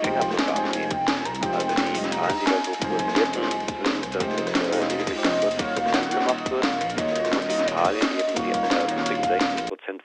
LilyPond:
<<
  \new Staff \with { instrumentName = "Soft synth lead" } { \time 4/4 \key f \minor \tempo 4 = 173 g''4 aes''4 aes''8 g''8 aes''8 bes''8 | g''2 bes''4 aes''4 | aes''2. r4 | r2. ees''4 |
f''4 ges''4 ees''4 f''4 | ees''4. ees''8 des''4 ees''4 | f''1 | }
  \new Staff \with { instrumentName = "Synth stab" } { \time 4/4 \key f \minor <aes ees' f' g' c''>4. <aes ees' f' g' c''>2~ <aes ees' f' g' c''>8 | <aes ees' f' g' c''>4. <g aes ees' f' ees''>2~ <g aes ees' f' ees''>8 | <g aes ees' f' c''>4. <g aes ees' f' c''>2~ <g aes ees' f' c''>8 | <aes ees' f' g' c''>4. <aes ees' f' g' ees''>4~ <aes ees' f' g' ees''>16 <aes ees' f' g' c''>4~ <aes ees' f' g' c''>16 |
<bes ees' f' ges' des''>4. <bes ees' f' ges' des''>2~ <bes ees' f' ges' des''>8 | <bes ees' f' ges' des''>4. <bes ees' f' ges' ees''>2~ <bes ees' f' ges' ees''>8 | <bes ees' f' ges' des''>4. <bes ees' f' ges' des''>2~ <bes ees' f' ges' des''>8 | }
  \new Staff \with { instrumentName = "Detuned saw bass" } { \clef bass \time 4/4 \key f \minor f,,2~ f,,8 f,,4 c,8 | f,,2~ f,,8 r4. | f,,2~ f,,8 f,,4 c,8 | f,,2~ f,,8 r8 f,,8. aes,,16 |
ees,,2~ ees,,8 ees,,4 bes,,8 | ees,,2~ ees,,8 r4. | ees,,2~ ees,,8 ees,,4 bes,,8 | }
  \new DrumStaff \with { instrumentName = "Drums" } \drummode { \time 4/4 <hh bd cymr>8 <hh bd cymr ss>16 <ss sn>16 <hh cymr sn>16 <hh cymr ss>16 <hh cymr>16 sn16 <hh cymr>16 cymr16 <hh bd cymr>8 <hh cymr sn>16 sn16 <hh cymr ss>16 <hh cymr>16 | <hh bd cymr>16 sn16 <hh cymr ss>16 <hh ss sn>16 <hh cymr sn>16 <hh ss>16 <hho cymr>16 <hh sn>16 <hh cymr>16 sn16 <hh hho bd>8 <hh cymr sn>8 <hh cymr>16 <hh cymr>16 | <hh bd cymr>8 <hh bd cymr ss>16 <ss sn>16 <hh cymr sn>16 <hh cymr ss>16 <hh cymr>16 sn16 <hh cymr>16 cymr16 <hh bd cymr>8 <hh cymr sn>16 sn16 <hh cymr ss>16 <hh cymr>16 | <hh bd cymr>16 sn16 <hh cymr ss>16 <hh ss sn>16 <hh cymr sn>16 <hh ss>16 <hho cymr>16 <hh sn>16 <hh cymr>16 sn16 <hh hho bd>8 <hh cymr sn>8 <hh cymr>16 <hh cymr>16 |
<hh bd cymr>8 <hh bd cymr ss>16 <ss sn>16 <hh cymr sn>16 <hh cymr ss>16 <hh cymr>16 sn16 <hh cymr>16 cymr16 <hh bd cymr>8 <hh cymr sn>16 sn16 <hh cymr ss>16 <hh cymr>16 | <hh bd cymr>16 sn16 <hh cymr ss>16 <hh ss sn>16 <hh cymr sn>16 <hh ss>16 <hho cymr>16 <hh sn>16 <hh cymr>16 sn16 <hh hho bd>8 <hh cymr sn>8 <hh cymr>16 <hh cymr>16 | <hh bd cymr>8 <hh bd cymr ss>16 <ss sn>16 <hh cymr sn>16 <hh cymr ss>16 <hh cymr>16 sn16 <hh cymr>16 cymr16 <hh bd cymr>8 <hh cymr sn>16 sn16 <hh cymr ss>8 | }
>>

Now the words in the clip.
Fingerabdrücke abnehmen. Also die Zahlen, die da so kursierten, sind, dass es äh, lediglich bei 40 Prozent gemacht wird und Italien eben die äh, übrigen 60 Prozent